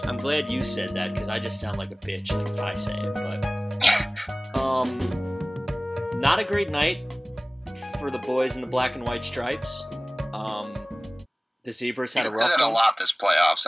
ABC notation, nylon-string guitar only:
X:1
M:4/4
L:1/16
Q:"Swing 16ths" 1/4=106
K:F#
V:1 name="Nylon-string guitar"
[A,D=G]2 z [A,DA] [A,DE]4- [A,DE] z6 z | [B,DG]3 z2 [B,DB] [B,DB]4- [B,DB] z4 z | [A,CF]2 z [A,CE] [A,CF]4- [A,CF] z6 z | [B,DF]4 z2 [B,DF]2 z2 [B,DG]2 z [B,DE]2 z |
[A,CF]4 z2 [A,CF]2 z2 [A,CF]2 z [A,CD]2 z |]